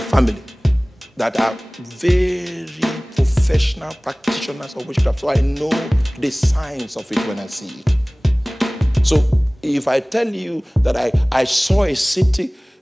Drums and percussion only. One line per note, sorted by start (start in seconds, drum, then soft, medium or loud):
0.13 kick medium
0.27 closed hi-hat medium
0.48 closed hi-hat soft
0.65 kick loud
0.65 closed hi-hat medium
1.01 closed hi-hat medium
1.21 closed hi-hat medium
1.35 snare loud
1.35 closed hi-hat medium
1.59 closed hi-hat soft
1.74 closed hi-hat medium
1.91 closed hi-hat soft
2.09 kick medium
2.09 closed hi-hat medium
2.29 closed hi-hat soft
2.46 closed hi-hat medium
2.67 closed hi-hat medium
2.82 snare loud
2.82 closed hi-hat medium
3.16 kick loud
3.16 closed hi-hat medium
3.37 kick loud
3.37 closed hi-hat soft
3.54 kick loud
3.54 closed hi-hat medium
3.91 closed hi-hat medium
4.10 closed hi-hat medium
4.24 snare loud
4.24 closed hi-hat medium
4.48 closed hi-hat soft
4.63 closed hi-hat medium
4.80 closed hi-hat soft
4.98 kick medium
4.98 closed hi-hat medium
5.17 closed hi-hat soft
5.35 kick medium
5.35 closed hi-hat medium
5.56 closed hi-hat medium
5.71 snare loud
5.71 closed hi-hat medium
5.92 kick medium
6.05 closed hi-hat medium
6.26 closed hi-hat soft
6.43 kick loud
6.43 closed hi-hat medium
6.63 closed hi-hat soft
6.79 closed hi-hat medium
6.99 closed hi-hat medium
7.13 snare loud
7.13 closed hi-hat medium
7.37 closed hi-hat soft
7.52 closed hi-hat medium
7.69 closed hi-hat soft
7.87 kick medium
7.87 closed hi-hat medium
8.07 closed hi-hat soft
8.25 kick medium
8.25 closed hi-hat medium
8.46 snare soft
8.46 closed hi-hat medium
8.60 snare loud
8.60 closed hi-hat loud
8.81 kick medium
8.81 closed hi-hat soft
8.95 kick loud
8.95 closed hi-hat medium
9.15 kick medium
9.15 closed hi-hat soft
9.33 kick medium
9.33 closed hi-hat medium
9.69 closed hi-hat medium
9.88 closed hi-hat soft
10.02 closed hi-hat medium
10.27 closed hi-hat soft
10.42 closed hi-hat medium
10.58 closed hi-hat soft
10.76 kick medium
10.76 closed hi-hat medium
10.96 closed hi-hat soft
11.14 kick medium
11.14 closed hi-hat medium
11.35 closed hi-hat soft
11.50 closed hi-hat medium
11.70 kick medium
11.84 closed hi-hat medium
12.05 closed hi-hat soft
12.22 kick loud
12.22 closed hi-hat medium